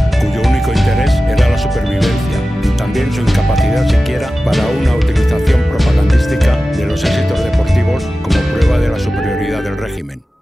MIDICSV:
0, 0, Header, 1, 8, 480
1, 0, Start_track
1, 0, Key_signature, 1, "major"
1, 0, Tempo, 628272
1, 1060, Time_signature, 4, 2, 24, 8
1, 7622, End_track
2, 0, Start_track
2, 0, Title_t, "Electric slide guitar"
2, 0, Program_c, 0, 29
2, 0, Note_on_c, 0, 76, 91
2, 97, Note_off_c, 0, 76, 0
2, 100, Note_on_c, 0, 74, 89
2, 345, Note_on_c, 0, 79, 110
2, 347, Note_off_c, 0, 74, 0
2, 791, Note_off_c, 0, 79, 0
2, 826, Note_on_c, 0, 76, 89
2, 1046, Note_off_c, 0, 76, 0
2, 1075, Note_on_c, 0, 74, 86
2, 1517, Note_off_c, 0, 74, 0
2, 2754, Note_on_c, 0, 76, 100
2, 2994, Note_off_c, 0, 76, 0
2, 3001, Note_on_c, 0, 74, 101
2, 3439, Note_off_c, 0, 74, 0
2, 3470, Note_on_c, 0, 71, 84
2, 3946, Note_off_c, 0, 71, 0
2, 3949, Note_on_c, 0, 69, 90
2, 4189, Note_off_c, 0, 69, 0
2, 4192, Note_on_c, 0, 71, 93
2, 4635, Note_off_c, 0, 71, 0
2, 4678, Note_on_c, 0, 72, 90
2, 4915, Note_off_c, 0, 72, 0
2, 4915, Note_on_c, 0, 74, 90
2, 5356, Note_off_c, 0, 74, 0
2, 5391, Note_on_c, 0, 76, 81
2, 6074, Note_off_c, 0, 76, 0
2, 6379, Note_on_c, 0, 72, 114
2, 6843, Note_off_c, 0, 72, 0
2, 6846, Note_on_c, 0, 71, 81
2, 6884, Note_off_c, 0, 71, 0
2, 6982, Note_on_c, 0, 69, 79
2, 7292, Note_off_c, 0, 69, 0
2, 7322, Note_on_c, 0, 67, 74
2, 7622, Note_off_c, 0, 67, 0
2, 7622, End_track
3, 0, Start_track
3, 0, Title_t, "Clean electric guitar"
3, 0, Program_c, 1, 27
3, 95, Note_on_c, 1, 69, 88
3, 332, Note_off_c, 1, 69, 0
3, 332, Note_on_c, 1, 67, 72
3, 461, Note_off_c, 1, 67, 0
3, 1050, Note_on_c, 1, 76, 102
3, 1180, Note_off_c, 1, 76, 0
3, 1423, Note_on_c, 1, 74, 78
3, 1655, Note_off_c, 1, 74, 0
3, 1774, Note_on_c, 1, 71, 84
3, 1902, Note_off_c, 1, 71, 0
3, 2010, Note_on_c, 1, 71, 79
3, 2242, Note_off_c, 1, 71, 0
3, 2257, Note_on_c, 1, 69, 84
3, 2383, Note_off_c, 1, 69, 0
3, 2733, Note_on_c, 1, 71, 82
3, 2861, Note_off_c, 1, 71, 0
3, 2972, Note_on_c, 1, 76, 109
3, 3101, Note_off_c, 1, 76, 0
3, 3337, Note_on_c, 1, 74, 79
3, 3572, Note_off_c, 1, 74, 0
3, 3688, Note_on_c, 1, 71, 85
3, 3818, Note_off_c, 1, 71, 0
3, 3937, Note_on_c, 1, 69, 81
3, 4166, Note_off_c, 1, 69, 0
3, 4176, Note_on_c, 1, 67, 77
3, 4303, Note_off_c, 1, 67, 0
3, 4899, Note_on_c, 1, 76, 102
3, 5024, Note_off_c, 1, 76, 0
3, 5272, Note_on_c, 1, 74, 83
3, 5499, Note_off_c, 1, 74, 0
3, 5617, Note_on_c, 1, 71, 78
3, 5743, Note_off_c, 1, 71, 0
3, 5861, Note_on_c, 1, 69, 82
3, 6105, Note_off_c, 1, 69, 0
3, 6105, Note_on_c, 1, 67, 87
3, 6227, Note_off_c, 1, 67, 0
3, 6584, Note_on_c, 1, 69, 86
3, 6707, Note_off_c, 1, 69, 0
3, 7622, End_track
4, 0, Start_track
4, 0, Title_t, "Ambient pad"
4, 0, Program_c, 2, 92
4, 0, Note_on_c, 2, 55, 83
4, 0, Note_on_c, 2, 62, 76
4, 0, Note_on_c, 2, 71, 94
4, 1040, Note_off_c, 2, 62, 0
4, 1065, Note_on_c, 2, 64, 74
4, 2948, Note_off_c, 2, 55, 0
4, 2949, Note_off_c, 2, 71, 0
4, 2962, Note_off_c, 2, 64, 0
4, 2982, Note_on_c, 2, 64, 88
4, 2983, Note_on_c, 2, 50, 83
4, 2983, Note_on_c, 2, 57, 76
4, 4881, Note_off_c, 2, 57, 0
4, 4895, Note_on_c, 2, 67, 71
4, 6791, Note_off_c, 2, 50, 0
4, 6791, Note_off_c, 2, 64, 0
4, 6799, Note_off_c, 2, 67, 0
4, 7622, End_track
5, 0, Start_track
5, 0, Title_t, "Twelve-string acoustic guitar"
5, 0, Program_c, 3, 25
5, 0, Note_on_c, 3, 55, 41
5, 0, Note_on_c, 3, 59, 47
5, 0, Note_on_c, 3, 62, 46
5, 0, Note_on_c, 3, 67, 53
5, 84, Note_off_c, 3, 55, 0
5, 91, Note_off_c, 3, 59, 0
5, 94, Note_off_c, 3, 67, 0
5, 94, Note_on_c, 3, 55, 60
5, 96, Note_off_c, 3, 62, 0
5, 100, Note_on_c, 3, 59, 55
5, 105, Note_on_c, 3, 62, 62
5, 109, Note_on_c, 3, 67, 69
5, 316, Note_off_c, 3, 67, 0
5, 325, Note_off_c, 3, 62, 0
5, 325, Note_on_c, 3, 67, 59
5, 330, Note_off_c, 3, 59, 0
5, 334, Note_off_c, 3, 55, 0
5, 335, Note_on_c, 3, 62, 47
5, 339, Note_on_c, 3, 59, 49
5, 343, Note_on_c, 3, 55, 41
5, 565, Note_off_c, 3, 55, 0
5, 566, Note_off_c, 3, 62, 0
5, 568, Note_off_c, 3, 59, 0
5, 571, Note_on_c, 3, 43, 74
5, 572, Note_off_c, 3, 67, 0
5, 574, Note_on_c, 3, 50, 75
5, 575, Note_on_c, 3, 55, 76
5, 575, Note_on_c, 3, 62, 82
5, 577, Note_on_c, 3, 59, 88
5, 581, Note_on_c, 3, 67, 85
5, 1043, Note_off_c, 3, 43, 0
5, 1046, Note_off_c, 3, 55, 0
5, 1047, Note_off_c, 3, 50, 0
5, 1050, Note_on_c, 3, 50, 92
5, 1051, Note_off_c, 3, 59, 0
5, 1052, Note_off_c, 3, 67, 0
5, 1052, Note_on_c, 3, 43, 83
5, 1055, Note_off_c, 3, 62, 0
5, 1055, Note_on_c, 3, 55, 81
5, 1058, Note_on_c, 3, 62, 83
5, 1060, Note_on_c, 3, 59, 88
5, 1062, Note_on_c, 3, 67, 84
5, 1278, Note_off_c, 3, 67, 0
5, 1287, Note_off_c, 3, 62, 0
5, 1287, Note_on_c, 3, 67, 55
5, 1289, Note_off_c, 3, 59, 0
5, 1295, Note_off_c, 3, 50, 0
5, 1296, Note_off_c, 3, 43, 0
5, 1296, Note_on_c, 3, 62, 57
5, 1297, Note_off_c, 3, 55, 0
5, 1298, Note_on_c, 3, 59, 45
5, 1305, Note_on_c, 3, 55, 46
5, 1531, Note_off_c, 3, 55, 0
5, 1532, Note_off_c, 3, 62, 0
5, 1533, Note_off_c, 3, 67, 0
5, 1534, Note_off_c, 3, 59, 0
5, 1534, Note_on_c, 3, 43, 71
5, 1537, Note_on_c, 3, 50, 83
5, 1540, Note_on_c, 3, 55, 75
5, 1541, Note_on_c, 3, 62, 81
5, 1544, Note_on_c, 3, 59, 83
5, 1546, Note_on_c, 3, 67, 89
5, 1771, Note_off_c, 3, 67, 0
5, 1775, Note_off_c, 3, 62, 0
5, 1777, Note_off_c, 3, 43, 0
5, 1778, Note_off_c, 3, 50, 0
5, 1780, Note_off_c, 3, 55, 0
5, 1780, Note_on_c, 3, 67, 68
5, 1781, Note_off_c, 3, 59, 0
5, 1784, Note_on_c, 3, 62, 53
5, 1791, Note_on_c, 3, 59, 56
5, 1798, Note_on_c, 3, 55, 52
5, 2001, Note_off_c, 3, 55, 0
5, 2010, Note_on_c, 3, 55, 68
5, 2014, Note_off_c, 3, 59, 0
5, 2014, Note_off_c, 3, 62, 0
5, 2020, Note_off_c, 3, 67, 0
5, 2023, Note_on_c, 3, 59, 77
5, 2023, Note_on_c, 3, 62, 72
5, 2035, Note_on_c, 3, 67, 79
5, 2245, Note_off_c, 3, 67, 0
5, 2251, Note_off_c, 3, 62, 0
5, 2254, Note_off_c, 3, 55, 0
5, 2254, Note_on_c, 3, 67, 66
5, 2259, Note_off_c, 3, 59, 0
5, 2260, Note_on_c, 3, 62, 66
5, 2268, Note_on_c, 3, 59, 65
5, 2275, Note_on_c, 3, 55, 55
5, 2489, Note_off_c, 3, 55, 0
5, 2494, Note_off_c, 3, 62, 0
5, 2496, Note_off_c, 3, 59, 0
5, 2496, Note_on_c, 3, 50, 95
5, 2497, Note_off_c, 3, 67, 0
5, 2498, Note_on_c, 3, 43, 91
5, 2498, Note_on_c, 3, 55, 90
5, 2503, Note_on_c, 3, 62, 98
5, 2505, Note_on_c, 3, 59, 86
5, 2508, Note_on_c, 3, 67, 93
5, 2978, Note_off_c, 3, 43, 0
5, 2978, Note_off_c, 3, 55, 0
5, 2979, Note_off_c, 3, 50, 0
5, 2982, Note_off_c, 3, 59, 0
5, 2982, Note_on_c, 3, 50, 77
5, 2983, Note_off_c, 3, 67, 0
5, 2987, Note_on_c, 3, 57, 84
5, 2991, Note_off_c, 3, 62, 0
5, 2991, Note_on_c, 3, 62, 88
5, 2995, Note_on_c, 3, 69, 89
5, 2997, Note_on_c, 3, 64, 92
5, 3215, Note_off_c, 3, 69, 0
5, 3220, Note_off_c, 3, 50, 0
5, 3221, Note_off_c, 3, 64, 0
5, 3223, Note_off_c, 3, 57, 0
5, 3224, Note_on_c, 3, 69, 57
5, 3225, Note_off_c, 3, 62, 0
5, 3230, Note_on_c, 3, 64, 52
5, 3241, Note_on_c, 3, 62, 44
5, 3461, Note_off_c, 3, 62, 0
5, 3461, Note_off_c, 3, 69, 0
5, 3463, Note_on_c, 3, 50, 69
5, 3464, Note_off_c, 3, 64, 0
5, 3464, Note_on_c, 3, 57, 79
5, 3470, Note_on_c, 3, 62, 76
5, 3476, Note_on_c, 3, 69, 79
5, 3478, Note_on_c, 3, 64, 81
5, 3684, Note_off_c, 3, 69, 0
5, 3693, Note_on_c, 3, 69, 51
5, 3698, Note_off_c, 3, 64, 0
5, 3701, Note_off_c, 3, 50, 0
5, 3701, Note_off_c, 3, 57, 0
5, 3704, Note_off_c, 3, 62, 0
5, 3707, Note_on_c, 3, 64, 55
5, 3714, Note_on_c, 3, 62, 41
5, 3930, Note_off_c, 3, 62, 0
5, 3934, Note_off_c, 3, 64, 0
5, 3936, Note_off_c, 3, 69, 0
5, 3936, Note_on_c, 3, 57, 61
5, 3939, Note_on_c, 3, 62, 68
5, 3944, Note_on_c, 3, 64, 66
5, 3948, Note_on_c, 3, 69, 69
5, 4173, Note_off_c, 3, 69, 0
5, 4177, Note_off_c, 3, 57, 0
5, 4179, Note_off_c, 3, 62, 0
5, 4181, Note_off_c, 3, 64, 0
5, 4182, Note_on_c, 3, 69, 58
5, 4191, Note_on_c, 3, 64, 57
5, 4199, Note_on_c, 3, 62, 45
5, 4420, Note_off_c, 3, 69, 0
5, 4421, Note_off_c, 3, 62, 0
5, 4421, Note_off_c, 3, 64, 0
5, 4421, Note_on_c, 3, 50, 80
5, 4426, Note_on_c, 3, 57, 84
5, 4431, Note_on_c, 3, 62, 81
5, 4431, Note_on_c, 3, 64, 83
5, 4438, Note_on_c, 3, 69, 88
5, 4896, Note_off_c, 3, 57, 0
5, 4901, Note_off_c, 3, 50, 0
5, 4902, Note_off_c, 3, 64, 0
5, 4904, Note_off_c, 3, 62, 0
5, 4904, Note_on_c, 3, 50, 81
5, 4905, Note_on_c, 3, 57, 89
5, 4907, Note_on_c, 3, 62, 91
5, 4908, Note_off_c, 3, 69, 0
5, 4911, Note_on_c, 3, 64, 91
5, 4917, Note_on_c, 3, 69, 97
5, 5124, Note_off_c, 3, 69, 0
5, 5133, Note_on_c, 3, 69, 58
5, 5139, Note_off_c, 3, 64, 0
5, 5141, Note_off_c, 3, 50, 0
5, 5142, Note_off_c, 3, 57, 0
5, 5143, Note_off_c, 3, 62, 0
5, 5148, Note_on_c, 3, 64, 47
5, 5153, Note_on_c, 3, 62, 44
5, 5375, Note_off_c, 3, 64, 0
5, 5376, Note_off_c, 3, 69, 0
5, 5377, Note_off_c, 3, 62, 0
5, 5377, Note_on_c, 3, 50, 71
5, 5377, Note_on_c, 3, 57, 76
5, 5384, Note_on_c, 3, 64, 88
5, 5386, Note_on_c, 3, 62, 88
5, 5388, Note_on_c, 3, 69, 80
5, 5618, Note_off_c, 3, 50, 0
5, 5618, Note_off_c, 3, 57, 0
5, 5619, Note_off_c, 3, 69, 0
5, 5621, Note_off_c, 3, 64, 0
5, 5622, Note_off_c, 3, 62, 0
5, 5628, Note_on_c, 3, 69, 53
5, 5636, Note_on_c, 3, 64, 51
5, 5644, Note_on_c, 3, 62, 43
5, 5861, Note_off_c, 3, 62, 0
5, 5863, Note_off_c, 3, 69, 0
5, 5866, Note_on_c, 3, 57, 60
5, 5867, Note_off_c, 3, 64, 0
5, 5870, Note_on_c, 3, 62, 60
5, 5878, Note_on_c, 3, 64, 63
5, 5880, Note_on_c, 3, 69, 66
5, 6097, Note_off_c, 3, 69, 0
5, 6102, Note_off_c, 3, 57, 0
5, 6105, Note_off_c, 3, 62, 0
5, 6106, Note_on_c, 3, 69, 66
5, 6108, Note_off_c, 3, 64, 0
5, 6117, Note_on_c, 3, 64, 53
5, 6127, Note_on_c, 3, 62, 54
5, 6343, Note_off_c, 3, 69, 0
5, 6348, Note_off_c, 3, 62, 0
5, 6348, Note_off_c, 3, 64, 0
5, 6353, Note_on_c, 3, 50, 88
5, 6354, Note_on_c, 3, 57, 96
5, 6357, Note_on_c, 3, 62, 89
5, 6359, Note_on_c, 3, 64, 93
5, 6362, Note_on_c, 3, 69, 100
5, 6827, Note_off_c, 3, 57, 0
5, 6828, Note_off_c, 3, 50, 0
5, 6830, Note_off_c, 3, 64, 0
5, 6830, Note_on_c, 3, 43, 67
5, 6831, Note_off_c, 3, 69, 0
5, 6831, Note_on_c, 3, 50, 68
5, 6832, Note_off_c, 3, 62, 0
5, 6834, Note_on_c, 3, 55, 68
5, 6835, Note_on_c, 3, 59, 71
5, 6838, Note_on_c, 3, 62, 83
5, 6841, Note_on_c, 3, 67, 82
5, 7298, Note_off_c, 3, 55, 0
5, 7301, Note_on_c, 3, 55, 50
5, 7304, Note_off_c, 3, 62, 0
5, 7306, Note_off_c, 3, 43, 0
5, 7307, Note_off_c, 3, 50, 0
5, 7308, Note_off_c, 3, 59, 0
5, 7311, Note_on_c, 3, 59, 52
5, 7313, Note_on_c, 3, 62, 51
5, 7315, Note_off_c, 3, 67, 0
5, 7318, Note_on_c, 3, 67, 52
5, 7531, Note_off_c, 3, 67, 0
5, 7540, Note_on_c, 3, 67, 47
5, 7541, Note_off_c, 3, 55, 0
5, 7542, Note_off_c, 3, 62, 0
5, 7543, Note_off_c, 3, 59, 0
5, 7551, Note_on_c, 3, 62, 43
5, 7553, Note_on_c, 3, 59, 39
5, 7557, Note_on_c, 3, 55, 35
5, 7622, Note_off_c, 3, 55, 0
5, 7622, Note_off_c, 3, 59, 0
5, 7622, Note_off_c, 3, 62, 0
5, 7622, Note_off_c, 3, 67, 0
5, 7622, End_track
6, 0, Start_track
6, 0, Title_t, "Cello"
6, 0, Program_c, 4, 42
6, 1665, Note_on_c, 4, 52, 80
6, 1779, Note_on_c, 4, 54, 83
6, 1790, Note_off_c, 4, 52, 0
6, 1912, Note_on_c, 4, 55, 83
6, 1924, Note_off_c, 4, 54, 0
6, 2025, Note_on_c, 4, 57, 75
6, 2036, Note_off_c, 4, 55, 0
6, 2148, Note_off_c, 4, 57, 0
6, 2156, Note_on_c, 4, 59, 81
6, 2843, Note_off_c, 4, 59, 0
6, 7622, End_track
7, 0, Start_track
7, 0, Title_t, "Upright bass"
7, 0, Program_c, 5, 32
7, 99, Note_on_c, 5, 35, 90
7, 296, Note_off_c, 5, 35, 0
7, 336, Note_on_c, 5, 35, 82
7, 534, Note_off_c, 5, 35, 0
7, 574, Note_on_c, 5, 31, 102
7, 773, Note_off_c, 5, 31, 0
7, 817, Note_on_c, 5, 33, 95
7, 1015, Note_off_c, 5, 33, 0
7, 1059, Note_on_c, 5, 31, 102
7, 1364, Note_off_c, 5, 31, 0
7, 1423, Note_on_c, 5, 33, 94
7, 1515, Note_off_c, 5, 33, 0
7, 1529, Note_on_c, 5, 35, 93
7, 1730, Note_off_c, 5, 35, 0
7, 1771, Note_on_c, 5, 33, 82
7, 1971, Note_off_c, 5, 33, 0
7, 2011, Note_on_c, 5, 35, 103
7, 2211, Note_off_c, 5, 35, 0
7, 2255, Note_on_c, 5, 33, 89
7, 2454, Note_off_c, 5, 33, 0
7, 2491, Note_on_c, 5, 31, 96
7, 2691, Note_off_c, 5, 31, 0
7, 2737, Note_on_c, 5, 36, 91
7, 2935, Note_off_c, 5, 36, 0
7, 2976, Note_on_c, 5, 38, 110
7, 3282, Note_off_c, 5, 38, 0
7, 3343, Note_on_c, 5, 36, 85
7, 3434, Note_off_c, 5, 36, 0
7, 3457, Note_on_c, 5, 38, 99
7, 3654, Note_off_c, 5, 38, 0
7, 3698, Note_on_c, 5, 38, 92
7, 3895, Note_off_c, 5, 38, 0
7, 3940, Note_on_c, 5, 40, 95
7, 4136, Note_off_c, 5, 40, 0
7, 4179, Note_on_c, 5, 40, 85
7, 4375, Note_off_c, 5, 40, 0
7, 4421, Note_on_c, 5, 36, 96
7, 4617, Note_off_c, 5, 36, 0
7, 4659, Note_on_c, 5, 38, 93
7, 4856, Note_off_c, 5, 38, 0
7, 4896, Note_on_c, 5, 38, 105
7, 5202, Note_off_c, 5, 38, 0
7, 5279, Note_on_c, 5, 40, 86
7, 5364, Note_off_c, 5, 40, 0
7, 5388, Note_on_c, 5, 42, 94
7, 5581, Note_off_c, 5, 42, 0
7, 5626, Note_on_c, 5, 40, 86
7, 5820, Note_off_c, 5, 40, 0
7, 5872, Note_on_c, 5, 42, 93
7, 6064, Note_off_c, 5, 42, 0
7, 6108, Note_on_c, 5, 40, 80
7, 6301, Note_off_c, 5, 40, 0
7, 6352, Note_on_c, 5, 38, 102
7, 6544, Note_off_c, 5, 38, 0
7, 6584, Note_on_c, 5, 30, 91
7, 6780, Note_off_c, 5, 30, 0
7, 6832, Note_on_c, 5, 31, 85
7, 7622, Note_off_c, 5, 31, 0
7, 7622, End_track
8, 0, Start_track
8, 0, Title_t, "Drums"
8, 92, Note_on_c, 9, 82, 72
8, 97, Note_on_c, 9, 36, 97
8, 169, Note_off_c, 9, 82, 0
8, 174, Note_off_c, 9, 36, 0
8, 334, Note_on_c, 9, 82, 63
8, 337, Note_on_c, 9, 36, 86
8, 410, Note_off_c, 9, 82, 0
8, 413, Note_off_c, 9, 36, 0
8, 473, Note_on_c, 9, 82, 48
8, 550, Note_off_c, 9, 82, 0
8, 571, Note_on_c, 9, 82, 75
8, 576, Note_on_c, 9, 38, 112
8, 648, Note_off_c, 9, 82, 0
8, 652, Note_off_c, 9, 38, 0
8, 814, Note_on_c, 9, 82, 53
8, 817, Note_on_c, 9, 36, 99
8, 891, Note_off_c, 9, 82, 0
8, 893, Note_off_c, 9, 36, 0
8, 1057, Note_on_c, 9, 82, 69
8, 1058, Note_on_c, 9, 36, 115
8, 1134, Note_off_c, 9, 36, 0
8, 1134, Note_off_c, 9, 82, 0
8, 1304, Note_on_c, 9, 82, 46
8, 1380, Note_off_c, 9, 82, 0
8, 1537, Note_on_c, 9, 38, 111
8, 1540, Note_on_c, 9, 82, 89
8, 1614, Note_off_c, 9, 38, 0
8, 1617, Note_off_c, 9, 82, 0
8, 1777, Note_on_c, 9, 82, 56
8, 1853, Note_off_c, 9, 82, 0
8, 2015, Note_on_c, 9, 82, 67
8, 2091, Note_off_c, 9, 82, 0
8, 2247, Note_on_c, 9, 82, 68
8, 2324, Note_off_c, 9, 82, 0
8, 2388, Note_on_c, 9, 82, 46
8, 2464, Note_off_c, 9, 82, 0
8, 2495, Note_on_c, 9, 82, 70
8, 2500, Note_on_c, 9, 38, 108
8, 2572, Note_off_c, 9, 82, 0
8, 2576, Note_off_c, 9, 38, 0
8, 2737, Note_on_c, 9, 36, 103
8, 2737, Note_on_c, 9, 82, 49
8, 2813, Note_off_c, 9, 36, 0
8, 2813, Note_off_c, 9, 82, 0
8, 2874, Note_on_c, 9, 82, 56
8, 2950, Note_off_c, 9, 82, 0
8, 2978, Note_on_c, 9, 36, 125
8, 2980, Note_on_c, 9, 82, 67
8, 3054, Note_off_c, 9, 36, 0
8, 3056, Note_off_c, 9, 82, 0
8, 3222, Note_on_c, 9, 82, 51
8, 3299, Note_off_c, 9, 82, 0
8, 3455, Note_on_c, 9, 38, 108
8, 3458, Note_on_c, 9, 82, 80
8, 3532, Note_off_c, 9, 38, 0
8, 3535, Note_off_c, 9, 82, 0
8, 3702, Note_on_c, 9, 82, 57
8, 3778, Note_off_c, 9, 82, 0
8, 3832, Note_on_c, 9, 36, 79
8, 3909, Note_off_c, 9, 36, 0
8, 3941, Note_on_c, 9, 36, 91
8, 3944, Note_on_c, 9, 82, 78
8, 4018, Note_off_c, 9, 36, 0
8, 4021, Note_off_c, 9, 82, 0
8, 4180, Note_on_c, 9, 36, 88
8, 4184, Note_on_c, 9, 82, 62
8, 4256, Note_off_c, 9, 36, 0
8, 4261, Note_off_c, 9, 82, 0
8, 4422, Note_on_c, 9, 82, 74
8, 4426, Note_on_c, 9, 38, 120
8, 4498, Note_off_c, 9, 82, 0
8, 4503, Note_off_c, 9, 38, 0
8, 4660, Note_on_c, 9, 36, 105
8, 4662, Note_on_c, 9, 82, 55
8, 4736, Note_off_c, 9, 36, 0
8, 4738, Note_off_c, 9, 82, 0
8, 4798, Note_on_c, 9, 82, 55
8, 4875, Note_off_c, 9, 82, 0
8, 4896, Note_on_c, 9, 82, 70
8, 4899, Note_on_c, 9, 36, 122
8, 4972, Note_off_c, 9, 82, 0
8, 4975, Note_off_c, 9, 36, 0
8, 5143, Note_on_c, 9, 82, 47
8, 5219, Note_off_c, 9, 82, 0
8, 5379, Note_on_c, 9, 38, 101
8, 5382, Note_on_c, 9, 82, 82
8, 5455, Note_off_c, 9, 38, 0
8, 5458, Note_off_c, 9, 82, 0
8, 5624, Note_on_c, 9, 82, 56
8, 5701, Note_off_c, 9, 82, 0
8, 5754, Note_on_c, 9, 82, 41
8, 5756, Note_on_c, 9, 36, 74
8, 5830, Note_off_c, 9, 82, 0
8, 5832, Note_off_c, 9, 36, 0
8, 5870, Note_on_c, 9, 82, 77
8, 5946, Note_off_c, 9, 82, 0
8, 6106, Note_on_c, 9, 82, 66
8, 6182, Note_off_c, 9, 82, 0
8, 6340, Note_on_c, 9, 82, 73
8, 6344, Note_on_c, 9, 38, 105
8, 6416, Note_off_c, 9, 82, 0
8, 6421, Note_off_c, 9, 38, 0
8, 6583, Note_on_c, 9, 36, 97
8, 6584, Note_on_c, 9, 82, 51
8, 6659, Note_off_c, 9, 36, 0
8, 6661, Note_off_c, 9, 82, 0
8, 7622, End_track
0, 0, End_of_file